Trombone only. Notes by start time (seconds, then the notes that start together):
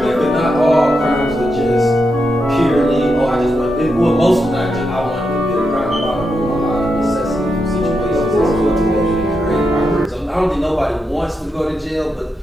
Already playing: B3
0.42 B3
0.98 A3
1.55 A#3
2.13 C#4
2.69 B3
3.27 B3
3.85 A#3
4.42 F#3
4.99 F#3
5.56 A3
6.13 E3
6.98 A3
7.26 F#3
7.82 E3
8.10 D3
8.38 E3
8.66 F3
8.94 E3
9.22 G3
9.50 A3
9.79 F3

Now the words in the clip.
agree. But not all crimes are just purely. Oh, I just want. It, well, most are not just. I want to commit a crime. A lot of them are out of necessity from situations Of that's course, of cultivated and created. I agree. So I don't think nobody wants to go to jail, but